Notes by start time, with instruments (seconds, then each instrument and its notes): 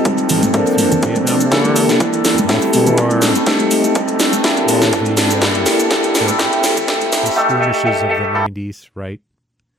Already playing: grand piano D#4 F4 G4 A4
0.05 fingered electric bass F2, clean electric guitar G3 C4 D#4 A4, kick, closed hi-hat, high conga, cabasa, shaker
0.18 closed hi-hat, shaker
0.29 clean electric guitar G3 C4 D#4 A4, open hi-hat, low conga, cabasa, shaker
0.43 closed hi-hat, high conga, cabasa, shaker
0.53 fingered electric bass A#1, clean electric guitar F3 C4 D4 A4, grand piano A#3 C4 D4 A4, kick, closed hi-hat, cabasa, shaker
0.67 closed hi-hat
0.78 fingered electric bass A#2, clean electric guitar F3 C4 D4 A4, open hi-hat, high conga, cabasa, shaker
0.91 clean electric guitar C4 D4 A4, closed hi-hat, low conga, cabasa, shaker
1.02 fingered electric bass A#1, clean electric guitar F3 C4 D4 A4, kick, closed hi-hat, cabasa, shaker
1.16 closed hi-hat, high conga, shaker
1.27 fingered electric bass A#2, clean electric guitar F3 C4 D4 A4, open hi-hat, cabasa, shaker
1.40 clean electric guitar C4 D4 A4, closed hi-hat, cabasa, shaker
1.51 clean electric guitar E3 A#3 D4 A4, grand piano A#3 E4 G4 A4, kick, snare, closed hi-hat, cabasa, shaker
1.64 closed hi-hat, high conga
1.76 fingered electric bass G2, open hi-hat, cabasa, shaker
1.89 clean electric guitar A#3 D4 A4, snare, closed hi-hat, cabasa
2.00 clean electric guitar E3 A#3 D4 A4, kick, closed hi-hat, high conga, cabasa, shaker
2.14 closed hi-hat, shaker
2.24 fingered electric bass G2, clean electric guitar E3 A#3 D4 A4, snare, open hi-hat, cabasa, shaker
2.38 clean electric guitar A#3 D4 A4, closed hi-hat, high conga, cabasa, shaker
2.48 clean electric guitar G3 C4 E4 A4, grand piano A3 E4 G4 A4, kick, snare, closed hi-hat, cabasa, shaker
2.62 closed hi-hat
2.73 fingered electric bass A2, clean electric guitar G3 C4 E4 A4, open hi-hat, high conga, cabasa, shaker
2.86 clean electric guitar C4 E4 A4, closed hi-hat, low conga, cabasa, shaker
2.98 fingered electric bass A1, clean electric guitar G3 C4 E4 A4, kick, closed hi-hat, cabasa, shaker
3.11 closed hi-hat, high conga, shaker
3.22 clean electric guitar G3 C4 D#4 A4, snare, open hi-hat, cabasa, shaker
3.35 clean electric guitar C4 D#4 A4, closed hi-hat, cabasa, shaker
3.46 clean electric guitar G3 C4 D#4 A4, grand piano A3 D#4 G4 A4, kick, snare, closed hi-hat, cabasa
3.60 closed hi-hat, high conga
3.70 fingered electric bass F1, open hi-hat, cabasa, shaker
3.84 clean electric guitar C4 D#4 A4, closed hi-hat, cabasa, shaker
3.95 clean electric guitar G3 C4 D#4 A4, kick, closed hi-hat, high conga, cabasa, shaker
4.08 closed hi-hat, shaker
4.19 fingered electric bass F1, clean electric guitar G3 C4 D#4 A4, snare, open hi-hat, cabasa, shaker
4.33 clean electric guitar C4 D#4 A4, closed hi-hat, high conga, cabasa, shaker
4.44 clean electric guitar F3 C4 D4 A4, grand piano A#3 E4 G4 A4, kick, snare, closed hi-hat, cabasa, shaker
4.57 closed hi-hat
4.68 fingered electric bass A#2, clean electric guitar F3 C4 D4 A4, open hi-hat, high conga, cabasa, shaker
4.81 clean electric guitar C4 D4 A4, snare, closed hi-hat, low conga, cabasa, shaker
4.93 clean electric guitar F3 C4 D4 A4, kick, closed hi-hat, cabasa, shaker
5.06 closed hi-hat, high conga, shaker
5.17 fingered electric bass A#2, clean electric guitar F3 C4 D4 A4, snare, open hi-hat, cabasa, shaker
5.30 clean electric guitar C4 D4 A4, closed hi-hat, cabasa, shaker
5.41 clean electric guitar E3 A#3 D4 A4, grand piano A#3 E4 G4 A4, kick, snare, closed hi-hat, cabasa, shaker
5.55 closed hi-hat, high conga
5.66 fingered electric bass G2, snare, open hi-hat, cabasa, shaker
5.79 clean electric guitar A#3 D4 A4, closed hi-hat, cabasa, shaker
5.90 clean electric guitar E3 A#3 D4 A4, grand piano A#3 E4 G4 A4, kick, snare, closed hi-hat, high conga, cabasa, shaker
6.04 closed hi-hat, shaker
6.14 fingered electric bass G2, clean electric guitar E3 A#3 D4 A4, snare, open hi-hat, cabasa, shaker
6.28 clean electric guitar A#3 D4 A4, closed hi-hat, high conga, cabasa, shaker
6.39 clean electric guitar E3 A3 C4 G4, grand piano A3 E4 G4 A4, kick, snare, closed hi-hat, cabasa, shaker
6.53 closed hi-hat
6.63 fingered electric bass A2, clean electric guitar E3 A3 C4 G4, snare, open hi-hat, high conga, cabasa, shaker
6.77 clean electric guitar A3 C4 G4, closed hi-hat, low conga, cabasa, shaker
6.87 clean electric guitar E3 A3 C4 G4, grand piano A3 E4 G4 A4, kick, snare, closed hi-hat, cabasa, shaker
7.01 closed hi-hat, high conga, shaker
7.12 clean electric guitar D#3 A3 C4 G4, snare, open hi-hat, cabasa, shaker
7.25 clean electric guitar A3 C4 G4, closed hi-hat, cabasa, shaker
7.36 grand piano A3 D#4 G4 A4
7.60 grand piano A3 D#4 G4 A4
7.85 grand piano A3 D#4 G4 A4
8.09 grand piano A3 D#4 G4 A4
8.34 grand piano A#3 E4 G4 A4